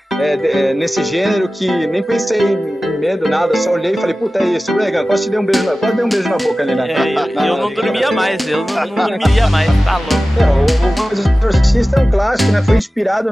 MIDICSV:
0, 0, Header, 1, 6, 480
1, 0, Start_track
1, 0, Tempo, 571429
1, 92, Time_signature, 4, 2, 24, 8
1, 10747, End_track
2, 0, Start_track
2, 0, Title_t, "Marimba"
2, 0, Program_c, 0, 12
2, 92, Note_on_c, 0, 67, 93
2, 199, Note_off_c, 0, 67, 0
2, 329, Note_on_c, 0, 71, 74
2, 437, Note_off_c, 0, 71, 0
2, 447, Note_on_c, 0, 67, 75
2, 556, Note_off_c, 0, 67, 0
2, 810, Note_on_c, 0, 69, 75
2, 918, Note_off_c, 0, 69, 0
2, 1530, Note_on_c, 0, 71, 73
2, 1638, Note_off_c, 0, 71, 0
2, 1770, Note_on_c, 0, 71, 68
2, 1878, Note_off_c, 0, 71, 0
2, 2011, Note_on_c, 0, 67, 102
2, 2225, Note_off_c, 0, 67, 0
2, 2373, Note_on_c, 0, 69, 81
2, 2479, Note_off_c, 0, 69, 0
2, 2729, Note_on_c, 0, 71, 77
2, 2837, Note_off_c, 0, 71, 0
2, 2852, Note_on_c, 0, 72, 70
2, 2959, Note_off_c, 0, 72, 0
2, 2969, Note_on_c, 0, 72, 96
2, 3309, Note_off_c, 0, 72, 0
2, 3929, Note_on_c, 0, 67, 102
2, 4037, Note_off_c, 0, 67, 0
2, 4171, Note_on_c, 0, 71, 75
2, 4278, Note_off_c, 0, 71, 0
2, 4291, Note_on_c, 0, 67, 78
2, 4398, Note_off_c, 0, 67, 0
2, 4653, Note_on_c, 0, 69, 82
2, 4759, Note_off_c, 0, 69, 0
2, 5373, Note_on_c, 0, 71, 81
2, 5479, Note_off_c, 0, 71, 0
2, 5611, Note_on_c, 0, 71, 72
2, 5718, Note_off_c, 0, 71, 0
2, 5850, Note_on_c, 0, 67, 106
2, 6064, Note_off_c, 0, 67, 0
2, 6214, Note_on_c, 0, 69, 77
2, 6320, Note_off_c, 0, 69, 0
2, 6572, Note_on_c, 0, 71, 73
2, 6679, Note_off_c, 0, 71, 0
2, 6692, Note_on_c, 0, 72, 70
2, 6799, Note_off_c, 0, 72, 0
2, 6810, Note_on_c, 0, 69, 90
2, 7149, Note_off_c, 0, 69, 0
2, 10747, End_track
3, 0, Start_track
3, 0, Title_t, "Synth stab"
3, 0, Program_c, 1, 62
3, 92, Note_on_c, 1, 55, 93
3, 94, Note_on_c, 1, 59, 83
3, 95, Note_on_c, 1, 62, 81
3, 97, Note_on_c, 1, 67, 104
3, 423, Note_off_c, 1, 55, 0
3, 424, Note_off_c, 1, 59, 0
3, 425, Note_off_c, 1, 62, 0
3, 426, Note_off_c, 1, 67, 0
3, 451, Note_on_c, 1, 55, 74
3, 454, Note_on_c, 1, 59, 67
3, 455, Note_on_c, 1, 62, 69
3, 456, Note_on_c, 1, 67, 83
3, 554, Note_off_c, 1, 55, 0
3, 556, Note_off_c, 1, 59, 0
3, 556, Note_off_c, 1, 62, 0
3, 557, Note_off_c, 1, 67, 0
3, 810, Note_on_c, 1, 55, 73
3, 811, Note_on_c, 1, 59, 69
3, 814, Note_on_c, 1, 62, 69
3, 816, Note_on_c, 1, 67, 82
3, 914, Note_off_c, 1, 55, 0
3, 914, Note_off_c, 1, 59, 0
3, 915, Note_off_c, 1, 62, 0
3, 916, Note_off_c, 1, 67, 0
3, 1051, Note_on_c, 1, 55, 95
3, 1053, Note_on_c, 1, 59, 86
3, 1055, Note_on_c, 1, 64, 82
3, 1056, Note_on_c, 1, 67, 97
3, 1383, Note_off_c, 1, 55, 0
3, 1384, Note_off_c, 1, 59, 0
3, 1385, Note_off_c, 1, 64, 0
3, 1386, Note_off_c, 1, 67, 0
3, 1412, Note_on_c, 1, 55, 76
3, 1413, Note_on_c, 1, 59, 68
3, 1415, Note_on_c, 1, 64, 68
3, 1416, Note_on_c, 1, 67, 82
3, 1743, Note_off_c, 1, 55, 0
3, 1744, Note_off_c, 1, 59, 0
3, 1745, Note_off_c, 1, 64, 0
3, 1746, Note_off_c, 1, 67, 0
3, 1772, Note_on_c, 1, 55, 72
3, 1774, Note_on_c, 1, 59, 65
3, 1776, Note_on_c, 1, 64, 66
3, 1777, Note_on_c, 1, 67, 78
3, 1993, Note_off_c, 1, 55, 0
3, 1994, Note_off_c, 1, 59, 0
3, 1995, Note_off_c, 1, 64, 0
3, 1996, Note_off_c, 1, 67, 0
3, 2011, Note_on_c, 1, 55, 92
3, 2013, Note_on_c, 1, 60, 88
3, 2014, Note_on_c, 1, 64, 86
3, 2016, Note_on_c, 1, 67, 100
3, 2343, Note_off_c, 1, 55, 0
3, 2344, Note_off_c, 1, 60, 0
3, 2345, Note_off_c, 1, 64, 0
3, 2346, Note_off_c, 1, 67, 0
3, 2370, Note_on_c, 1, 55, 72
3, 2373, Note_on_c, 1, 60, 69
3, 2374, Note_on_c, 1, 64, 69
3, 2375, Note_on_c, 1, 67, 84
3, 2474, Note_off_c, 1, 55, 0
3, 2475, Note_off_c, 1, 60, 0
3, 2476, Note_off_c, 1, 64, 0
3, 2476, Note_off_c, 1, 67, 0
3, 2731, Note_on_c, 1, 55, 76
3, 2732, Note_on_c, 1, 60, 69
3, 2734, Note_on_c, 1, 64, 72
3, 2736, Note_on_c, 1, 67, 85
3, 2834, Note_off_c, 1, 55, 0
3, 2835, Note_off_c, 1, 60, 0
3, 2836, Note_off_c, 1, 64, 0
3, 2837, Note_off_c, 1, 67, 0
3, 2969, Note_on_c, 1, 57, 93
3, 2972, Note_on_c, 1, 60, 82
3, 2972, Note_on_c, 1, 64, 85
3, 2975, Note_on_c, 1, 69, 97
3, 3302, Note_off_c, 1, 57, 0
3, 3303, Note_off_c, 1, 60, 0
3, 3304, Note_off_c, 1, 64, 0
3, 3305, Note_off_c, 1, 69, 0
3, 3332, Note_on_c, 1, 57, 74
3, 3334, Note_on_c, 1, 60, 70
3, 3335, Note_on_c, 1, 64, 71
3, 3337, Note_on_c, 1, 69, 87
3, 3663, Note_off_c, 1, 57, 0
3, 3664, Note_off_c, 1, 60, 0
3, 3665, Note_off_c, 1, 64, 0
3, 3666, Note_off_c, 1, 69, 0
3, 3693, Note_on_c, 1, 57, 71
3, 3694, Note_on_c, 1, 60, 67
3, 3696, Note_on_c, 1, 64, 67
3, 3698, Note_on_c, 1, 69, 79
3, 3913, Note_off_c, 1, 57, 0
3, 3914, Note_off_c, 1, 60, 0
3, 3915, Note_off_c, 1, 64, 0
3, 3916, Note_off_c, 1, 69, 0
3, 3931, Note_on_c, 1, 55, 93
3, 3933, Note_on_c, 1, 59, 86
3, 3935, Note_on_c, 1, 62, 83
3, 3936, Note_on_c, 1, 67, 103
3, 4263, Note_off_c, 1, 55, 0
3, 4264, Note_off_c, 1, 59, 0
3, 4265, Note_off_c, 1, 62, 0
3, 4265, Note_off_c, 1, 67, 0
3, 4292, Note_on_c, 1, 55, 76
3, 4294, Note_on_c, 1, 59, 71
3, 4296, Note_on_c, 1, 62, 68
3, 4298, Note_on_c, 1, 67, 81
3, 4394, Note_off_c, 1, 55, 0
3, 4396, Note_off_c, 1, 59, 0
3, 4396, Note_off_c, 1, 62, 0
3, 4397, Note_off_c, 1, 67, 0
3, 4651, Note_on_c, 1, 55, 76
3, 4653, Note_on_c, 1, 59, 68
3, 4655, Note_on_c, 1, 62, 71
3, 4656, Note_on_c, 1, 67, 86
3, 4754, Note_off_c, 1, 55, 0
3, 4755, Note_off_c, 1, 59, 0
3, 4756, Note_off_c, 1, 62, 0
3, 4756, Note_off_c, 1, 67, 0
3, 4891, Note_on_c, 1, 55, 92
3, 4893, Note_on_c, 1, 59, 84
3, 4894, Note_on_c, 1, 64, 81
3, 4896, Note_on_c, 1, 67, 100
3, 5223, Note_off_c, 1, 55, 0
3, 5224, Note_off_c, 1, 59, 0
3, 5224, Note_off_c, 1, 64, 0
3, 5226, Note_off_c, 1, 67, 0
3, 5251, Note_on_c, 1, 55, 77
3, 5252, Note_on_c, 1, 59, 71
3, 5254, Note_on_c, 1, 64, 70
3, 5256, Note_on_c, 1, 67, 84
3, 5354, Note_off_c, 1, 55, 0
3, 5354, Note_off_c, 1, 59, 0
3, 5355, Note_off_c, 1, 64, 0
3, 5357, Note_off_c, 1, 67, 0
3, 5611, Note_on_c, 1, 55, 76
3, 5613, Note_on_c, 1, 59, 67
3, 5614, Note_on_c, 1, 64, 66
3, 5616, Note_on_c, 1, 67, 81
3, 5714, Note_off_c, 1, 55, 0
3, 5715, Note_off_c, 1, 59, 0
3, 5716, Note_off_c, 1, 64, 0
3, 5717, Note_off_c, 1, 67, 0
3, 5852, Note_on_c, 1, 55, 94
3, 5853, Note_on_c, 1, 60, 85
3, 5855, Note_on_c, 1, 64, 87
3, 5855, Note_on_c, 1, 67, 100
3, 6183, Note_off_c, 1, 55, 0
3, 6184, Note_off_c, 1, 60, 0
3, 6185, Note_off_c, 1, 64, 0
3, 6185, Note_off_c, 1, 67, 0
3, 6212, Note_on_c, 1, 55, 74
3, 6213, Note_on_c, 1, 60, 68
3, 6215, Note_on_c, 1, 64, 70
3, 6216, Note_on_c, 1, 67, 83
3, 6314, Note_off_c, 1, 55, 0
3, 6315, Note_off_c, 1, 60, 0
3, 6316, Note_off_c, 1, 64, 0
3, 6317, Note_off_c, 1, 67, 0
3, 6571, Note_on_c, 1, 55, 79
3, 6572, Note_on_c, 1, 60, 70
3, 6574, Note_on_c, 1, 64, 73
3, 6576, Note_on_c, 1, 67, 86
3, 6674, Note_off_c, 1, 55, 0
3, 6674, Note_off_c, 1, 60, 0
3, 6676, Note_off_c, 1, 64, 0
3, 6677, Note_off_c, 1, 67, 0
3, 6811, Note_on_c, 1, 57, 92
3, 6812, Note_on_c, 1, 60, 83
3, 6814, Note_on_c, 1, 64, 83
3, 6816, Note_on_c, 1, 69, 99
3, 7143, Note_off_c, 1, 57, 0
3, 7144, Note_off_c, 1, 60, 0
3, 7144, Note_off_c, 1, 64, 0
3, 7145, Note_off_c, 1, 69, 0
3, 7173, Note_on_c, 1, 57, 74
3, 7174, Note_on_c, 1, 60, 69
3, 7175, Note_on_c, 1, 64, 67
3, 7177, Note_on_c, 1, 69, 84
3, 7504, Note_off_c, 1, 57, 0
3, 7504, Note_off_c, 1, 60, 0
3, 7505, Note_off_c, 1, 64, 0
3, 7506, Note_off_c, 1, 69, 0
3, 7530, Note_on_c, 1, 57, 74
3, 7532, Note_on_c, 1, 60, 67
3, 7534, Note_on_c, 1, 64, 66
3, 7535, Note_on_c, 1, 69, 81
3, 7752, Note_off_c, 1, 57, 0
3, 7753, Note_off_c, 1, 60, 0
3, 7754, Note_off_c, 1, 64, 0
3, 7754, Note_off_c, 1, 69, 0
3, 7770, Note_on_c, 1, 55, 95
3, 7772, Note_on_c, 1, 59, 82
3, 7774, Note_on_c, 1, 62, 89
3, 7775, Note_on_c, 1, 67, 102
3, 7874, Note_off_c, 1, 55, 0
3, 7875, Note_off_c, 1, 59, 0
3, 7876, Note_off_c, 1, 62, 0
3, 7876, Note_off_c, 1, 67, 0
3, 8131, Note_on_c, 1, 55, 76
3, 8132, Note_on_c, 1, 59, 71
3, 8135, Note_on_c, 1, 62, 69
3, 8135, Note_on_c, 1, 67, 85
3, 8234, Note_off_c, 1, 55, 0
3, 8235, Note_off_c, 1, 59, 0
3, 8236, Note_off_c, 1, 62, 0
3, 8236, Note_off_c, 1, 67, 0
3, 8492, Note_on_c, 1, 55, 76
3, 8493, Note_on_c, 1, 59, 69
3, 8495, Note_on_c, 1, 62, 74
3, 8497, Note_on_c, 1, 67, 82
3, 8595, Note_off_c, 1, 55, 0
3, 8595, Note_off_c, 1, 59, 0
3, 8596, Note_off_c, 1, 62, 0
3, 8597, Note_off_c, 1, 67, 0
3, 8732, Note_on_c, 1, 55, 92
3, 8734, Note_on_c, 1, 59, 81
3, 8734, Note_on_c, 1, 64, 84
3, 8736, Note_on_c, 1, 67, 107
3, 9063, Note_off_c, 1, 55, 0
3, 9064, Note_off_c, 1, 59, 0
3, 9064, Note_off_c, 1, 64, 0
3, 9065, Note_off_c, 1, 67, 0
3, 9090, Note_on_c, 1, 55, 75
3, 9092, Note_on_c, 1, 59, 70
3, 9094, Note_on_c, 1, 64, 73
3, 9096, Note_on_c, 1, 67, 83
3, 9194, Note_off_c, 1, 55, 0
3, 9195, Note_off_c, 1, 59, 0
3, 9196, Note_off_c, 1, 64, 0
3, 9197, Note_off_c, 1, 67, 0
3, 9450, Note_on_c, 1, 55, 75
3, 9452, Note_on_c, 1, 59, 68
3, 9453, Note_on_c, 1, 64, 69
3, 9455, Note_on_c, 1, 67, 83
3, 9554, Note_off_c, 1, 55, 0
3, 9554, Note_off_c, 1, 59, 0
3, 9555, Note_off_c, 1, 64, 0
3, 9556, Note_off_c, 1, 67, 0
3, 9689, Note_on_c, 1, 55, 97
3, 9690, Note_on_c, 1, 60, 86
3, 9693, Note_on_c, 1, 64, 84
3, 9694, Note_on_c, 1, 67, 109
3, 9793, Note_off_c, 1, 55, 0
3, 9794, Note_off_c, 1, 60, 0
3, 9795, Note_off_c, 1, 64, 0
3, 9795, Note_off_c, 1, 67, 0
3, 10049, Note_on_c, 1, 55, 78
3, 10051, Note_on_c, 1, 60, 68
3, 10052, Note_on_c, 1, 64, 70
3, 10054, Note_on_c, 1, 67, 86
3, 10153, Note_off_c, 1, 55, 0
3, 10154, Note_off_c, 1, 60, 0
3, 10155, Note_off_c, 1, 64, 0
3, 10156, Note_off_c, 1, 67, 0
3, 10410, Note_on_c, 1, 55, 80
3, 10412, Note_on_c, 1, 60, 70
3, 10414, Note_on_c, 1, 64, 71
3, 10416, Note_on_c, 1, 67, 86
3, 10514, Note_off_c, 1, 55, 0
3, 10514, Note_off_c, 1, 60, 0
3, 10515, Note_off_c, 1, 64, 0
3, 10517, Note_off_c, 1, 67, 0
3, 10651, Note_on_c, 1, 57, 97
3, 10653, Note_on_c, 1, 60, 86
3, 10654, Note_on_c, 1, 64, 88
3, 10656, Note_on_c, 1, 69, 107
3, 10747, Note_off_c, 1, 57, 0
3, 10747, Note_off_c, 1, 60, 0
3, 10747, Note_off_c, 1, 64, 0
3, 10747, Note_off_c, 1, 69, 0
3, 10747, End_track
4, 0, Start_track
4, 0, Title_t, "Tine electric piano"
4, 0, Program_c, 2, 4
4, 7772, Note_on_c, 2, 43, 100
4, 8081, Note_off_c, 2, 43, 0
4, 8133, Note_on_c, 2, 43, 94
4, 8236, Note_off_c, 2, 43, 0
4, 8493, Note_on_c, 2, 38, 86
4, 8699, Note_off_c, 2, 38, 0
4, 8734, Note_on_c, 2, 40, 102
4, 8939, Note_off_c, 2, 40, 0
4, 9692, Note_on_c, 2, 36, 105
4, 10000, Note_off_c, 2, 36, 0
4, 10053, Note_on_c, 2, 36, 95
4, 10155, Note_off_c, 2, 36, 0
4, 10414, Note_on_c, 2, 43, 91
4, 10619, Note_off_c, 2, 43, 0
4, 10653, Note_on_c, 2, 33, 97
4, 10747, Note_off_c, 2, 33, 0
4, 10747, End_track
5, 0, Start_track
5, 0, Title_t, "Downlifter"
5, 0, Program_c, 3, 103
5, 7772, Note_on_c, 3, 60, 85
5, 10747, Note_off_c, 3, 60, 0
5, 10747, End_track
6, 0, Start_track
6, 0, Title_t, "Drums"
6, 4650, Note_on_c, 9, 38, 109
6, 4734, Note_off_c, 9, 38, 0
6, 5133, Note_on_c, 9, 38, 106
6, 5217, Note_off_c, 9, 38, 0
6, 5371, Note_on_c, 9, 38, 65
6, 5455, Note_off_c, 9, 38, 0
6, 7052, Note_on_c, 9, 38, 106
6, 7136, Note_off_c, 9, 38, 0
6, 7172, Note_on_c, 9, 37, 88
6, 7256, Note_off_c, 9, 37, 0
6, 7293, Note_on_c, 9, 38, 64
6, 7377, Note_off_c, 9, 38, 0
6, 7772, Note_on_c, 9, 49, 92
6, 7773, Note_on_c, 9, 36, 123
6, 7856, Note_off_c, 9, 49, 0
6, 7857, Note_off_c, 9, 36, 0
6, 8133, Note_on_c, 9, 36, 87
6, 8217, Note_off_c, 9, 36, 0
6, 8489, Note_on_c, 9, 38, 110
6, 8573, Note_off_c, 9, 38, 0
6, 8733, Note_on_c, 9, 36, 90
6, 8817, Note_off_c, 9, 36, 0
6, 8972, Note_on_c, 9, 38, 109
6, 8974, Note_on_c, 9, 36, 90
6, 9056, Note_off_c, 9, 38, 0
6, 9058, Note_off_c, 9, 36, 0
6, 9212, Note_on_c, 9, 38, 65
6, 9296, Note_off_c, 9, 38, 0
6, 9454, Note_on_c, 9, 36, 94
6, 9538, Note_off_c, 9, 36, 0
6, 9692, Note_on_c, 9, 36, 118
6, 9776, Note_off_c, 9, 36, 0
6, 10052, Note_on_c, 9, 36, 84
6, 10136, Note_off_c, 9, 36, 0
6, 10409, Note_on_c, 9, 38, 110
6, 10493, Note_off_c, 9, 38, 0
6, 10653, Note_on_c, 9, 36, 88
6, 10737, Note_off_c, 9, 36, 0
6, 10747, End_track
0, 0, End_of_file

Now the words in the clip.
é, é, nesse gênero que nem pensei em medo, nada, só olhei e falei, puta, é isso, Reagan, quase te dei um beijo na, quase dei um beijo na boca ali, né? É, eu, e eu não dormia mais, eu não, não dormiria mais, tá louco. É, o o Exorcista é um clássico, né? Foi inspirado,